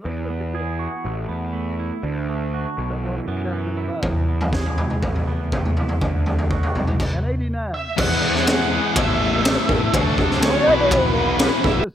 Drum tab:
CC |----------------|----------------|----------------|--------x-------|
RD |----------------|----------------|----------------|----------------|
SD |----------------|----------------|----o-----------|----------------|
T2 |----------------|----------------|------oo-----o--|-------o--------|
FT |----------------|----------------|o--o-oo-oo--o-oo|o-oo-oo---------|
BD |----------------|----------------|o---o---o---o---|o---o---o-------|

CC |x---------------|----------------|
RD |----b---b---b---|b---b---b---b---|
SD |---oo-------o---|---oo-------o---|
T2 |----------------|----------------|
FT |----------------|----------------|
BD |o-------o-----o-|o-o-----o-----o-|